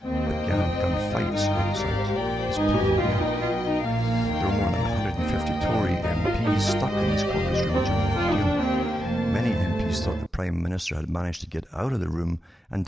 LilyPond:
<<
  \new Staff \with { instrumentName = "Violin section" } { \time 3/4 \key ees \major \tempo 4 = 140 g''2. | g''4 f''4 g''4 | aes''4 g''2 | f''4 g''8 f''8 bes''16 aes''16 g''8 |
g''2 ees''4 | g''4 ees''2 | \key f \mixolydian g''2 g''4 | a''2~ a''8 r8 | }
  \new Staff \with { instrumentName = "Violin section" } { \time 3/4 \key ees \major << { ees''2. | ees''4 d''8 c''8 d''4 | ees''4 ees''2 | f''2 d''8 r8 |
ees''2 f''4 | ees''4 ees''4 f''8 ees''8 | \key f \mixolydian d''2 c''4 | c''2~ c''8 r8 | } \\ { c''2. | bes'2 bes'8 c''8 | ces''2. | bes'2 bes'8 r8 |
ees''4 c''4 bes'4 | bes'4 c''8 d''8 c''4 | bes'4 a'4 g'4 | c''2~ c''8 r8 | } >> }
  \new Staff \with { instrumentName = "Viola section" } { \time 3/4 \key ees \major c'8 bes8 ees'16 d'16 c'8 ees'8 f'8 | ees'8 f'8 g'4. r8 | ees'8 g'8 f'8 ees'8 f'8 ees'8 | bes2~ bes8 r8 |
c'8 bes8 ees'16 d'16 c'8 ees'8 f'8 | ees'8 f'8 g'4. r8 | \key f \mixolydian c'8 bes8 f'16 ees'16 d'8 c'8 bes8 | bes4 a4. r8 | }
  \new Staff \with { instrumentName = "Cello section" } { \clef bass \time 3/4 \key ees \major ees,4 f,4 aes,4 | g,4 aes,4 bes,4 | aes,4 bes,4 ces4 | bes,4 ees4 bes,4 |
ees,4 f,4 aes,4 | g,4 aes,4 f,4 | \key f \mixolydian g,4 f,4 ees,4 | f,4 a,8 g,8 c16 bes,16 a,8 | }
  \new Staff \with { instrumentName = "Double bass section" } { \clef bass \time 3/4 \key ees \major ees,4 f,,4 aes,,4 | g,,4 aes,,4 bes,,4 | aes,,4 bes,,4 ces,4 | bes,,4 ees,4 bes,,4 |
ees,4 f,,4 aes,,4 | g,,4 aes,,4 f,,4 | \key f \mixolydian g,,4 f,,4 ees,4 | f,,4 g,,4 ees,4 | }
>>